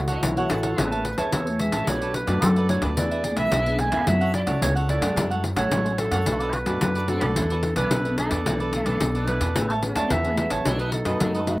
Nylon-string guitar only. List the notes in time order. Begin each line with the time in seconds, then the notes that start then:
Already playing: A3 E4 F#4 C#5
0.23 E3
0.37 E4 F#4 C#5
0.78 A3 C#4 G#4 B4
1.17 C#4 G#4 B4
1.33 E3
1.59 C#4 G#4 B4
1.87 B2 A3 D4 F#4
2.27 A3 D4 F#4
2.42 F#3
2.69 A3 D4 F#4
2.97 E3 B3 D4 G#4
3.24 B3 D4 G#4
3.52 B2
3.66 B3 D4 G#4
3.92 C#4 E4 A4
4.07 F#3
4.47 C#4 E4 A4
4.62 C#3
4.89 C#4 E4 A4
5.17 F#3 C#4 E4 A4
5.56 C#4 E4 A4
5.72 F#3
5.98 C#4 E4 A4
6.26 B2 A3 D4 F#4
6.66 A3 D4 F#4
6.81 F#3
7.08 A3 D4 F#4
7.36 E3 B3 D4 A4
7.63 B3 D4 A4
7.91 B2
8.05 B3 D4 A4
8.46 E3 B3 D4 A4
8.86 B3 D4 A4
9.01 B2
9.27 B3 D4 A4
9.56 A3 C#4 G#4 B4
9.83 C#4 G#4 B4
10.10 E3
10.24 C#4 G#4 B4
10.65 B2 A3 D#4 F#4
11.05 A3 D#4 F#4
11.20 F#3
11.46 A3 D#4 F#4